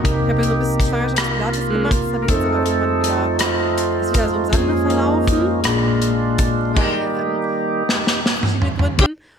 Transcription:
0.02 2.24 C2 soft
0.02 0.53 C3 soft
0.02 2.24 C3 soft
0.02 1.12 A#3 medium
0.02 2.23 C4 soft
0.02 2.24 D#4 soft
0.02 1.12 D#4 medium
0.02 2.24 G4 soft
0.02 1.20 G4 medium
0.02 2.25 A#4 medium
0.02 kick medium
0.02 closed hi-hat medium
0.43 closed hi-hat soft
0.80 kick medium
0.80 closed hi-hat soft
1.16 2.25 A#3 medium
1.16 2.25 F4 medium
1.16 cross-stick medium
1.16 closed hi-hat medium
1.53 closed hi-hat soft
1.91 kick medium
1.91 closed hi-hat medium
2.23 4.47 C4 soft
2.23 2.29 A#4 medium
2.27 4.48 F2 soft
2.27 4.48 F3 soft
2.27 3.39 A3 soft
2.27 3.37 C4 medium
2.27 4.48 D#4 soft
2.27 4.49 D#4 medium
2.27 4.48 F4 soft
2.27 3.37 A4 medium
2.27 4.49 A4 soft
2.27 kick medium
2.27 closed hi-hat medium
2.66 closed hi-hat soft
3.04 closed hi-hat soft
3.39 4.48 A3 medium
3.39 4.48 C4 medium
3.39 4.55 F4 medium
3.39 cross-stick medium
3.39 closed hi-hat medium
3.78 closed hi-hat soft
4.14 kick medium
4.14 closed hi-hat medium
4.52 5.60 F2 soft
4.52 5.60 F3 soft
4.52 4.89 G#3 soft
4.52 5.63 A#3 soft
4.52 5.64 C#4 soft
4.52 5.61 C#4 medium
4.52 5.64 F4 soft
4.52 5.65 G#4 medium
4.52 4.92 G#4 medium
4.52 kick medium
4.52 closed hi-hat medium
4.89 5.60 G#3 soft
4.89 5.60 A#3 medium
4.89 5.66 D#4 medium
4.89 closed hi-hat soft
5.27 kick medium
5.27 closed hi-hat soft
5.63 6.72 A#1 soft
5.63 6.13 A#2 soft
5.63 6.72 A#2 soft
5.63 6.72 G#3 medium
5.63 6.76 A#3 soft
5.63 6.72 D4 medium
5.63 6.76 D4 soft
5.63 6.79 F4 medium
5.63 6.76 F4 soft
5.63 6.77 G#4 medium
5.63 cross-stick medium
5.63 closed hi-hat medium
6.02 closed hi-hat soft
6.38 kick medium
6.38 closed hi-hat medium
6.76 7.83 D#3 soft
6.76 7.84 G3 soft
6.76 7.84 A#3 soft
6.76 8.21 D#4 soft
6.76 8.20 G4 medium
6.76 kick medium
6.76 crash medium
7.89 snare soft
8.07 snare soft
8.26 snare medium
8.43 mid tom medium
8.62 floor tom medium
8.79 floor tom medium
8.98 9.06 C#2 medium
8.98 9.06 C#3 medium
8.98 9.06 G#3 medium
8.98 9.06 C#4 medium
8.98 9.06 D#4 soft
8.98 9.06 F4 medium
8.98 9.06 G#4 medium
8.98 9.06 F5 medium
8.98 kick loud
8.98 crash medium
9.02 9.06 G#4 medium

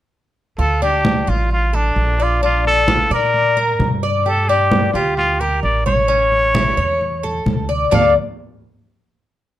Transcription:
0.58 1.24 D2 medium
0.58 0.81 F4 medium
0.58 0.81 A4 medium
0.58 high conga soft
0.82 1.26 D4 medium
0.82 1.31 G4 medium
0.82 high conga soft
1.05 high conga medium
1.27 1.93 A1 medium
1.27 1.72 F4 medium
1.27 1.51 F4 medium
1.27 high conga soft
1.51 1.77 F4 medium
1.51 high conga soft
1.73 2.24 D4 medium
1.73 2.18 A4 medium
1.73 high conga soft
1.96 3.04 A#1 medium
1.96 high conga soft
2.20 2.44 F4 medium
2.20 2.42 D5 medium
2.42 2.87 D4 medium
2.42 2.65 F4 medium
2.42 high conga soft
2.65 3.09 A4 loud
2.65 high conga soft
2.88 3.10 F4 medium
2.88 high conga medium
3.10 3.75 A#2 medium
3.10 4.00 A#4 loud
3.10 3.56 D5 medium
3.10 high conga soft
3.34 high conga soft
3.57 4.01 A#4 medium
3.57 high conga soft
3.79 4.88 G2 medium
3.79 high conga medium
4.03 4.25 D5 medium
4.26 4.48 G4 medium
4.26 4.50 A4 medium
4.26 high conga soft
4.49 4.93 D4 medium
4.49 4.93 G4 medium
4.49 high conga soft
4.71 high conga medium
4.94 5.59 D2 medium
4.94 5.15 F4 medium
4.94 5.39 G4 medium
4.94 high conga soft
5.17 5.42 F4 medium
5.17 high conga soft
5.40 5.62 G4 medium
5.40 5.85 A#4 medium
5.40 high conga soft
5.63 6.71 A1 medium
5.63 5.84 D5 medium
5.63 high conga soft
5.86 6.08 C#5 medium
5.86 7.42 C#5 medium
5.86 high conga medium
6.08 6.53 C#4 medium
6.08 high conga soft
6.32 high conga soft
6.54 6.77 E4 medium
6.54 high conga medium
6.77 7.42 E2 medium
6.77 7.22 C#5 medium
6.77 high conga soft
7.01 high conga soft
7.23 7.68 A4 medium
7.23 high conga soft
7.46 7.86 D2 medium
7.46 high conga medium
7.69 7.91 D5 medium
7.91 8.13 D2 medium
7.91 8.13 D4 medium
7.91 8.13 A4 medium
7.91 8.13 D5 medium
7.91 8.14 F5 medium
7.91 low conga medium

